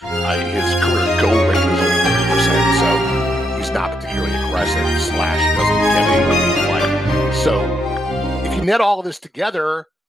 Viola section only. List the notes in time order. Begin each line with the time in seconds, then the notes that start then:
0.07 C4 G#4
0.57 C4 F4
1.06 D#4 G#4
1.55 C#4
2.05 C#4 A#4
2.56 G4
3.07 C4 G4
3.57 G4
3.82 E4
4.08 D#4 G4
4.58 D#4 G4
5.08 D#4
5.57 D#4 G#4
6.07 C#4 G#4
6.57 D4 G4
7.06 D#4 G4
7.59 F4
7.86 G4